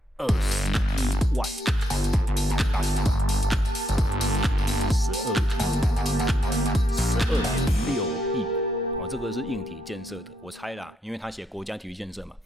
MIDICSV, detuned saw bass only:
0, 0, Header, 1, 2, 480
1, 0, Start_track
1, 0, Key_signature, -2, "minor"
1, 0, Tempo, 461538
1, 300, Time_signature, 4, 2, 24, 8
1, 11392, End_track
2, 0, Start_track
2, 0, Title_t, "Detuned saw bass"
2, 0, Program_c, 0, 39
2, 300, Note_on_c, 0, 31, 98
2, 764, Note_off_c, 0, 31, 0
2, 780, Note_on_c, 0, 31, 98
2, 1244, Note_off_c, 0, 31, 0
2, 3180, Note_on_c, 0, 31, 98
2, 3540, Note_off_c, 0, 31, 0
2, 3563, Note_on_c, 0, 31, 101
2, 3780, Note_off_c, 0, 31, 0
2, 4044, Note_on_c, 0, 31, 96
2, 4125, Note_off_c, 0, 31, 0
2, 4140, Note_on_c, 0, 31, 99
2, 4605, Note_off_c, 0, 31, 0
2, 4620, Note_on_c, 0, 31, 99
2, 5084, Note_off_c, 0, 31, 0
2, 7259, Note_on_c, 0, 34, 104
2, 7724, Note_off_c, 0, 34, 0
2, 7979, Note_on_c, 0, 31, 100
2, 8203, Note_off_c, 0, 31, 0
2, 11392, End_track
0, 0, End_of_file